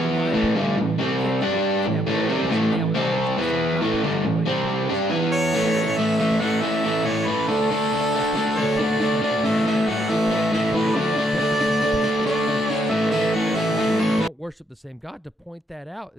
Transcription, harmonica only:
5.32 5.99 C#5 loud
5.97 6.17 E5 medium
6.18 6.42 E5 medium
6.40 6.63 F#5 medium
6.62 7.07 E5 loud
7.06 7.29 C#5 medium
7.27 7.49 B4 medium
7.48 8.59 A4 loud
8.58 8.81 C#5 medium
8.79 9.22 D5 loud
9.23 9.47 D5 medium
9.45 9.66 E5 medium
9.67 9.90 E5 medium
9.89 10.11 F#5 loud
10.10 10.53 E5 loud
10.53 10.77 E5 medium
10.76 10.97 B4 medium
10.96 12.26 D5 loud
12.26 12.69 D5 loud
12.69 12.92 C#5 loud
12.91 13.10 E5 medium
13.11 13.36 E5 medium
13.34 13.57 F#5 medium
13.55 14.01 E5 loud
13.99 14.22 C#5 medium
14.20 14.28 B4 medium

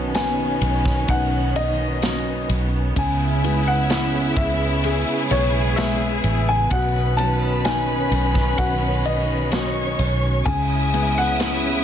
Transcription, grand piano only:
0.15 1.12 G#5 medium
1.09 1.53 F#5 medium
1.56 2.46 D#5 loud
2.98 3.70 G#5 medium
3.67 4.39 F#5 medium
4.37 5.34 E5 medium
5.31 5.79 C#5 medium
5.76 6.49 E5 medium
6.49 6.72 G#5 loud
6.71 7.20 F#5 loud
7.17 7.66 A5 medium
7.65 8.62 G#5 medium
8.58 9.07 F#5 medium
9.06 9.95 D#5 medium
10.46 11.18 G#5 loud
11.18 11.83 F#5 loud

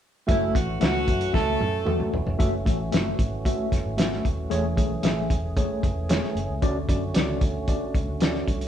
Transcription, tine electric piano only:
0.27 0.56 A3 loud
0.27 0.56 F#4 medium
0.27 0.56 E5 loud
0.80 1.09 A3 medium
0.80 1.09 F#4 medium
0.80 1.09 E5 medium
1.33 1.61 A3 medium
1.33 1.62 F#4 medium
1.33 1.62 E5 medium
1.85 2.14 A3 medium
1.85 2.14 F#4 medium
1.85 2.14 A4 medium
2.38 2.53 A3 medium
2.38 2.53 F#4 medium
2.38 2.53 E5 loud
2.65 2.80 A3 medium
2.65 2.80 F#4 medium
2.65 2.80 E5 medium
2.92 3.20 A3 medium
2.92 3.20 F#4 medium
2.92 3.20 E5 medium
3.45 3.73 A3 medium
3.45 3.73 F#4 medium
3.45 3.74 E5 medium
3.97 4.26 A3 medium
3.97 4.26 F#4 medium
3.97 4.26 E5 medium
4.50 5.26 E3 medium
4.50 4.64 A3 loud
4.50 4.65 G#4 medium
4.50 4.65 C#5 loud
4.76 4.91 A3 medium
4.76 4.91 G#4 medium
4.76 4.91 C#5 medium
5.03 5.31 A3 medium
5.03 5.31 G#4 medium
5.03 5.32 E5 medium
5.57 5.85 A3 medium
5.57 5.85 G#4 medium
5.57 5.85 C#5 medium
6.09 6.37 A3 medium
6.09 6.38 G#4 medium
6.09 6.38 C#5 medium
6.62 7.38 D3 medium
6.62 6.76 C#4 loud
6.62 6.76 F#4 medium
6.62 6.77 D5 loud
6.89 7.03 C#4 medium
6.89 7.03 F#4 medium
6.89 7.03 D5 medium
7.14 7.42 C#4 medium
7.14 7.43 F#4 medium
7.14 7.43 D5 medium
7.68 7.96 C#4 medium
7.68 7.96 F#4 medium
7.68 7.96 D5 medium
8.21 8.49 C#4 medium
8.21 8.49 F#4 medium
8.21 8.49 D5 medium

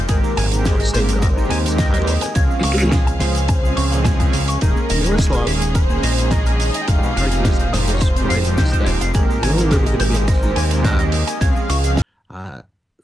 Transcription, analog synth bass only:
0.09 0.21 G#1 loud
0.37 0.90 G#1 loud
0.94 1.47 G#1 medium
1.51 2.18 D#2 loud
2.36 2.48 C#2 loud
2.64 3.17 C#2 medium
3.21 3.73 C#2 loud
3.77 4.30 C#2 loud
4.34 4.57 C#2 medium
4.62 4.74 D#1 loud
4.90 5.43 D#1 medium
5.47 6.00 D#1 loud
6.03 6.71 A#1 loud
6.88 7.01 F1 loud
7.16 7.69 F1 medium
7.73 8.26 F1 loud
8.30 8.58 F1 loud
8.58 8.70 C2 loud
8.86 8.99 D#1 medium
9.01 9.12 F1 medium
9.15 9.27 G#1 loud
9.43 9.96 G#1 loud
10.00 10.53 G#1 medium
10.56 11.24 D#2 loud
11.41 11.53 C#2 loud
11.69 12.02 C#2 medium

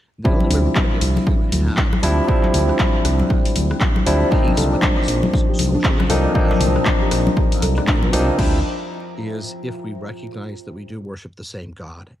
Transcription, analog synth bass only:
0.50 0.68 D2 loud
1.01 1.19 C2 medium
1.52 1.70 D2 medium
2.03 2.21 D2 medium
2.54 2.71 D2 loud
3.05 3.22 C2 medium
3.56 3.73 D2 medium
4.06 4.24 D2 medium
4.57 4.75 C2 loud
5.08 5.26 A#1 medium
5.59 5.76 C2 medium
6.10 6.27 C2 medium
6.61 6.78 C2 loud
7.12 7.29 A#1 medium
7.62 7.80 C2 medium
8.13 8.31 C2 medium
8.39 8.62 D2 medium

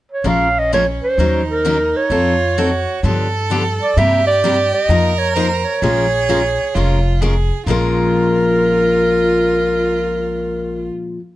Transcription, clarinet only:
0.12 0.29 C#5 medium
0.28 0.60 F5 medium
0.59 0.73 D#5 medium
0.74 0.87 C#5 medium
1.03 1.46 C5 medium
1.50 1.98 A#4 medium
1.96 3.35 C#5 medium
3.82 3.99 D5 medium
3.97 4.26 E5 loud
4.27 4.70 D5 loud
4.74 5.20 D#5 loud
5.18 5.34 C#5 medium
5.35 5.66 C5 medium
5.64 7.21 C#5 medium
7.69 10.92 A#4 medium

